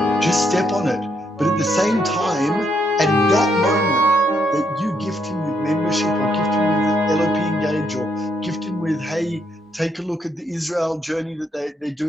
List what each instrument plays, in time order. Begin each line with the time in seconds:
Already playing: tuba G#2, french horn G#3, trombone B3, flugelhorn B3, trumpet G#4
1.38 tuba G#2, trumpet C#5, flugelhorn C#5
1.66 trumpet B4, flugelhorn B4
1.93 trombone G#3, french horn E4, flugelhorn F#4, trumpet F#4
2.21 trumpet G#4, flugelhorn G#4
2.47 trombone G#3, french horn E4, flugelhorn G#4, trumpet G#4
3.04 tuba G#2, flugelhorn G4, trumpet G4
3.33 trumpet A#4, flugelhorn A#4
3.64 trombone G3, french horn D#4, trumpet C#5, flugelhorn C#5
4.27 trombone G3, french horn D#4
4.93 tuba G#2, trombone G#3, french horn D#4, flugelhorn G#4, trumpet B4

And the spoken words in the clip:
Just step on it. But at the same time, at that moment, that you gift him with membership or gift him with LOP Engage or gift him with, hey, take a look at the Israel journey that they, they do